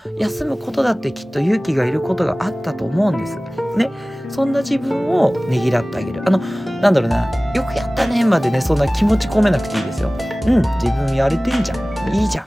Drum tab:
HH |--------------------------------|--------------------------------|--------------------------------|--------------------------------|
CP |--------------------------------|--------------------------------|--------------------------------|--------------------------------|
SD |--------------------------------|--------------------------------|--------------------------------|--------------------------------|
BD |--------------------------------|--------------------------------|--------------------------------|--------------------------------|

HH |x---x---x---x---x---x---x---x-x-|x---x---x-x-xxxxx---x---x---x---|x---x---x---x---x---x---x---x-x-|
CP |----------------x---------------|----------------x---------------|----------------x---------------|
SD |--------------------r-----r-----|------r-------------------r-----|--------------------r-----r-----|
BD |o---o-----------------------o---|o---o---------------o-------o---|o---o-----------------------o---|